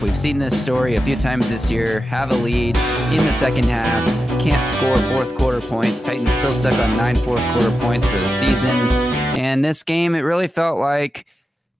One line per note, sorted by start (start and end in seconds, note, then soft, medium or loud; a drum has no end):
0.07 0.36 F#1 medium
0.07 0.48 F#2 medium
0.07 0.48 C#3 medium
0.07 kick loud
0.07 closed hi-hat medium
0.40 0.59 C#2 medium
0.51 0.72 F#2 medium
0.51 0.73 D#3 medium
0.51 snare loud
0.51 closed hi-hat medium
0.74 0.93 A1 medium
0.74 0.95 F#2 medium
0.74 0.95 C#3 medium
0.96 1.15 D2 medium
0.96 1.37 D3 medium
0.96 1.37 A3 medium
0.96 kick medium
0.96 closed hi-hat medium
1.08 snare soft
1.19 kick medium
1.40 1.61 D3 medium
1.40 1.62 B3 loud
1.40 snare loud
1.40 closed hi-hat medium
1.50 1.61 B1 medium
1.63 1.82 E2 medium
1.63 1.84 E2 medium
1.63 1.84 B2 medium
1.63 kick medium
1.86 2.26 E2 medium
1.86 2.26 B2 medium
1.86 closed hi-hat medium
2.18 2.37 B1 medium
2.30 2.50 E2 medium
2.30 2.50 C#3 medium
2.30 snare loud
2.30 closed hi-hat medium
2.52 2.72 E2 medium
2.52 2.71 F#2 medium
2.52 2.73 B2 medium
2.52 kick medium
2.74 2.95 B1 medium
2.74 2.96 B2 loud
2.74 2.92 D4 loud
2.74 2.92 F#4 medium
2.74 2.92 B4 loud
2.74 kick loud
2.74 crash loud
2.86 closed hi-hat soft
2.95 3.17 B1 medium
2.95 3.15 B2 medium
2.95 3.14 D4 medium
2.95 3.14 F#4 medium
2.95 3.14 G#4 medium
2.95 closed hi-hat medium
3.08 snare soft
3.18 3.39 A1 loud
3.18 3.40 A2 loud
3.18 3.36 D4 medium
3.18 3.36 F#4 medium
3.18 3.36 B4 loud
3.18 snare loud
3.18 closed hi-hat loud
3.29 kick medium
3.29 snare soft
3.40 3.61 B1 medium
3.40 3.59 B2 medium
3.40 3.58 D4 loud
3.40 3.58 F#4 loud
3.40 3.59 B4 loud
3.40 closed hi-hat medium
3.52 closed hi-hat soft
3.62 3.80 D4 medium
3.62 3.80 F#4 medium
3.62 3.80 B4 medium
3.62 kick loud
3.62 closed hi-hat loud
3.73 snare soft
3.84 4.05 E2 loud
3.84 4.07 E3 loud
3.84 4.03 D4 medium
3.84 4.03 F#4 medium
3.84 4.03 B4 medium
3.84 closed hi-hat medium
3.95 closed hi-hat soft
4.06 4.27 B1 medium
4.06 4.25 B2 medium
4.06 4.24 D4 medium
4.06 4.24 F#4 medium
4.06 4.24 B4 medium
4.06 snare loud
4.06 closed hi-hat medium
4.18 closed hi-hat soft
4.28 4.49 B1 medium
4.28 4.47 B2 medium
4.28 4.47 D4 loud
4.28 4.47 F#4 loud
4.28 4.47 B4 loud
4.28 closed hi-hat medium
4.39 closed hi-hat soft
4.50 4.71 B1 loud
4.50 4.72 B2 loud
4.50 4.69 D4 loud
4.50 4.69 F#4 loud
4.50 4.69 B4 loud
4.50 kick loud
4.50 closed hi-hat medium
4.61 closed hi-hat soft
4.72 5.13 G2 loud
4.72 5.16 G3 medium
4.72 4.90 D4 medium
4.72 4.90 F#4 medium
4.72 4.90 D5 loud
4.72 closed hi-hat medium
4.95 5.13 D4 medium
4.95 5.13 F#4 medium
4.95 5.13 B4 medium
4.95 kick medium
4.95 snare loud
4.95 closed hi-hat loud
5.06 closed hi-hat soft
5.17 5.34 D4 loud
5.17 5.35 F#4 loud
5.17 5.34 B4 loud
5.17 closed hi-hat medium
5.39 5.56 D4 medium
5.39 5.57 F#4 medium
5.39 5.56 B4 loud
5.39 kick loud
5.39 closed hi-hat loud
5.50 snare soft
5.50 closed hi-hat soft
5.60 5.78 D4 medium
5.60 5.78 F#4 medium
5.60 5.78 B4 medium
5.60 closed hi-hat medium
5.83 6.00 D4 medium
5.83 6.00 F#4 medium
5.83 6.00 B4 medium
5.83 snare loud
5.83 closed hi-hat medium
5.94 closed hi-hat soft
6.04 6.22 D4 loud
6.04 6.22 F#4 loud
6.04 6.22 B4 loud
6.04 closed hi-hat medium
6.17 closed hi-hat soft
6.26 6.47 B1 medium
6.26 6.47 B2 loud
6.26 6.44 D4 loud
6.26 6.44 F#4 loud
6.26 6.44 B4 loud
6.26 kick loud
6.26 closed hi-hat loud
6.39 closed hi-hat medium
6.48 6.69 B1 medium
6.48 6.66 B2 medium
6.48 6.66 D4 loud
6.48 6.66 F#4 medium
6.48 6.66 B4 loud
6.48 closed hi-hat medium
6.61 snare soft
6.69 6.91 A1 loud
6.69 6.92 A2 loud
6.69 6.87 D4 medium
6.69 6.88 F#4 medium
6.69 6.88 D5 loud
6.69 snare loud
6.69 closed hi-hat loud
6.82 kick medium
6.92 7.13 B1 medium
6.92 7.10 B2 medium
6.92 7.10 D4 loud
6.92 7.10 F#4 loud
6.92 7.10 B4 loud
6.92 closed hi-hat medium
7.03 closed hi-hat medium
7.14 7.32 D4 medium
7.14 7.32 F#4 medium
7.14 7.32 B4 loud
7.14 kick loud
7.14 closed hi-hat loud
7.26 snare soft
7.36 7.57 E2 loud
7.36 7.58 E3 loud
7.36 7.54 D4 medium
7.36 7.54 F#4 medium
7.36 7.54 B4 medium
7.36 closed hi-hat medium
7.48 closed hi-hat medium
7.58 7.79 B1 medium
7.58 7.76 B2 medium
7.58 7.76 D4 medium
7.58 7.76 F#4 medium
7.58 7.76 B4 loud
7.58 snare loud
7.58 closed hi-hat loud
7.70 closed hi-hat soft
7.79 8.00 B1 medium
7.79 7.99 B2 medium
7.79 7.97 D4 loud
7.79 7.98 F#4 loud
7.79 7.98 B4 loud
7.79 closed hi-hat medium
7.92 closed hi-hat soft
8.01 8.23 B1 medium
8.01 8.24 B2 loud
8.01 8.19 D4 loud
8.01 8.19 F#4 loud
8.01 8.19 D5 loud
8.01 kick loud
8.01 closed hi-hat loud
8.14 closed hi-hat soft
8.23 8.65 G2 medium
8.23 8.68 G3 medium
8.23 8.41 D4 medium
8.23 8.41 F#4 medium
8.23 8.42 B4 medium
8.23 closed hi-hat medium
8.44 8.63 D4 medium
8.44 8.63 F#4 medium
8.44 8.63 B4 medium
8.44 kick medium
8.44 snare loud
8.44 closed hi-hat loud
8.58 closed hi-hat soft
8.66 9.09 B2 medium
8.66 9.11 B3 loud
8.66 8.85 D4 loud
8.66 8.85 F#4 loud
8.66 8.85 C#5 loud
8.66 closed hi-hat medium
8.88 9.07 D4 medium
8.88 9.07 F#4 medium
8.88 9.07 B4 medium
8.88 kick loud
8.88 closed hi-hat loud
9.02 closed hi-hat soft
9.11 9.32 D2 medium
9.11 9.33 D3 loud
9.11 9.29 D4 medium
9.11 9.29 F#4 medium
9.11 9.29 B4 medium
9.11 closed hi-hat medium
9.31 9.36 D4 medium
9.31 9.36 F#4 medium
9.31 9.36 B4 medium